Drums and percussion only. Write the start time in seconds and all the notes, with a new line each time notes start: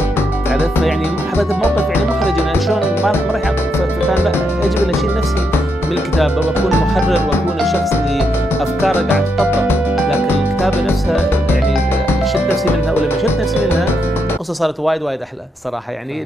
0.00 pandeiro
0.17 pandeiro
0.32 pandeiro
0.46 pandeiro
0.59 pandeiro
0.76 pandeiro
0.91 pandeiro
1.04 pandeiro
1.18 pandeiro
1.34 pandeiro
1.50 pandeiro
1.64 pandeiro
1.78 pandeiro
1.95 pandeiro
2.10 pandeiro
2.24 pandeiro
2.38 pandeiro
2.54 pandeiro
2.70 pandeiro
2.83 pandeiro
2.97 pandeiro
3.14 pandeiro
3.30 pandeiro
3.43 pandeiro
3.57 pandeiro
3.74 pandeiro
3.89 pandeiro
4.03 pandeiro
4.17 pandeiro
4.34 pandeiro
4.49 pandeiro
4.62 pandeiro
4.76 pandeiro
4.93 pandeiro
5.09 pandeiro
5.23 pandeiro
5.37 pandeiro
5.53 pandeiro
5.69 pandeiro
5.83 pandeiro
5.97 pandeiro
6.13 pandeiro
6.28 pandeiro
6.42 pandeiro
6.56 pandeiro
6.73 pandeiro
6.89 pandeiro
7.02 pandeiro
7.16 pandeiro
7.32 pandeiro
7.48 pandeiro
7.61 pandeiro
7.74 pandeiro
7.91 pandeiro
8.07 pandeiro
8.21 pandeiro
8.34 pandeiro
8.51 pandeiro
8.66 pandeiro
8.80 pandeiro
8.94 pandeiro
9.10 pandeiro
9.26 pandeiro
9.39 pandeiro
9.53 pandeiro
9.70 pandeiro
9.85 pandeiro
9.99 pandeiro
10.13 pandeiro
10.29 pandeiro
10.45 pandeiro
10.59 pandeiro
10.73 pandeiro
10.89 pandeiro
11.04 pandeiro
11.18 pandeiro
11.32 pandeiro
11.49 pandeiro
11.64 pandeiro
11.78 pandeiro
11.91 pandeiro
12.08 pandeiro
12.23 pandeiro
12.37 pandeiro
12.51 pandeiro
12.67 pandeiro
12.83 pandeiro
12.96 pandeiro
13.11 pandeiro
13.28 pandeiro
13.43 pandeiro
13.56 pandeiro
13.71 pandeiro
13.87 pandeiro
14.03 pandeiro
14.16 pandeiro
14.30 pandeiro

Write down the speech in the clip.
تعرف؟ فيعني حطيت بموقف يعني محرج إنه شلون ما راح ما راح فكان لا يجب ان أشيل نفسي من الكتابه وأكون محرر وأكون شخص اللي افكاره قاعد تطبق. لكن الكتابة نفسها يعني شلت نفسي منها ولما شلت نفسي منها القصة صارت وايد وايد أحلى صراحة يعني.